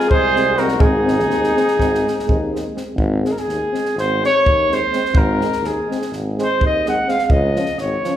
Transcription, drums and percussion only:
0.00 snare
0.11 kick
0.36 snare
0.57 snare
0.68 snare
0.80 kick
1.08 snare
1.20 snare
1.31 snare
1.44 snare
1.57 snare
1.68 snare
1.79 kick, snare
1.95 snare
2.08 snare
2.19 snare
2.29 kick
2.56 snare
2.77 snare
2.98 kick
3.25 snare
3.37 snare
3.49 snare
3.75 snare
3.85 snare
3.98 snare
4.24 snare
4.46 kick
4.72 snare
4.93 snare
5.05 snare
5.15 kick
5.41 snare
5.52 snare
5.64 snare
5.91 snare
6.02 snare
6.13 snare
6.39 snare
6.61 kick
6.86 snare
7.09 snare
7.19 snare
7.30 kick
7.56 snare
7.66 snare
7.78 snare
8.04 snare

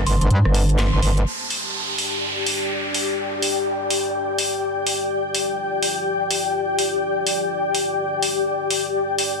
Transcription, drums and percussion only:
0.06 open hi-hat
0.21 closed hi-hat
0.30 closed hi-hat
0.45 cross-stick
0.54 open hi-hat
0.69 closed hi-hat
0.79 snare, closed hi-hat
1.02 open hi-hat
1.17 closed hi-hat
1.50 open hi-hat
1.98 open hi-hat
2.46 open hi-hat
2.94 open hi-hat
3.42 open hi-hat
3.90 open hi-hat
4.39 open hi-hat
4.87 open hi-hat
5.35 open hi-hat
5.83 open hi-hat
6.31 open hi-hat
6.79 open hi-hat
7.27 open hi-hat
7.75 open hi-hat
8.23 open hi-hat
8.71 open hi-hat
9.19 open hi-hat

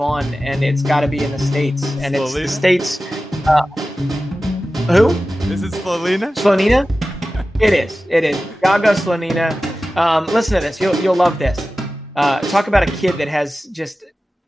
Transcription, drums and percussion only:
0.20 snare
0.52 brush sweep, snare
0.85 snare
1.18 snare
1.39 snare
1.51 brush sweep, snare
1.82 snare
2.14 snare
2.46 brush sweep, snare
2.79 snare
3.00 snare
3.11 snare
3.32 snare
3.44 brush sweep, snare
3.77 snare
3.97 snare
4.09 snare
4.42 brush sweep, snare
4.74 snare
4.96 snare
5.08 snare
5.28 snare
5.40 brush sweep, snare
5.72 snare
5.93 snare
6.05 snare
6.37 snare
6.58 snare
6.69 kick, hi-hat pedal
6.90 kick
7.01 high tom
7.22 high tom
7.35 kick
7.55 kick
7.67 floor tom, hi-hat pedal
7.88 snare
8.32 snare
8.64 snare, hi-hat pedal
8.85 snare
8.97 high tom
9.30 mid tom
9.50 mid tom
9.62 floor tom, hi-hat pedal
9.82 floor tom
10.27 snare
10.48 kick
10.60 snare, hi-hat pedal
10.80 snare
10.93 snare
11.13 snare
11.25 mid tom
11.45 kick
11.57 hi-hat pedal, mid tom
11.78 mid tom
12.22 snare
12.42 snare
12.54 hi-hat pedal
12.75 kick
12.87 high tom
13.08 high tom

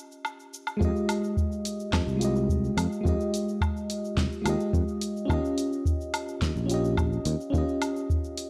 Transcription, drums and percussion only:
0.12 shaker
0.25 low woodblock, shaker
0.40 shaker
0.54 shaker
0.67 low woodblock, shaker
0.81 kick, shaker
0.96 shaker
1.09 open hi-hat, low woodblock, shaker
1.24 shaker
1.37 kick, shaker
1.52 shaker
1.65 open hi-hat, shaker
1.80 shaker
1.93 kick, snare, low woodblock, shaker
2.08 shaker
2.21 open hi-hat, shaker
2.36 shaker
2.49 kick, shaker
2.64 shaker
2.78 open hi-hat, low woodblock, shaker
2.92 shaker
3.05 kick, shaker
3.21 shaker
3.34 open hi-hat, shaker
3.48 shaker
3.61 kick, low woodblock, shaker
3.77 shaker
3.90 open hi-hat, shaker
4.05 shaker
4.17 kick, snare, shaker
4.33 shaker
4.46 open hi-hat, low woodblock, shaker
4.60 shaker
4.73 kick, shaker
4.88 shaker
5.01 open hi-hat, shaker
5.17 shaker
5.29 kick, low woodblock, shaker
5.45 shaker
5.58 open hi-hat, shaker
5.73 shaker
5.85 kick, shaker
6.01 shaker
6.14 open hi-hat, low woodblock, shaker
6.29 shaker
6.42 kick, snare, shaker
6.57 shaker
6.69 open hi-hat, shaker
6.84 shaker
6.97 kick, low woodblock, shaker
7.13 shaker
7.25 open hi-hat, shaker
7.40 shaker
7.54 kick, shaker
7.69 shaker
7.82 open hi-hat, low woodblock, shaker
7.96 shaker
8.10 kick, shaker
8.24 shaker
8.37 open hi-hat, shaker

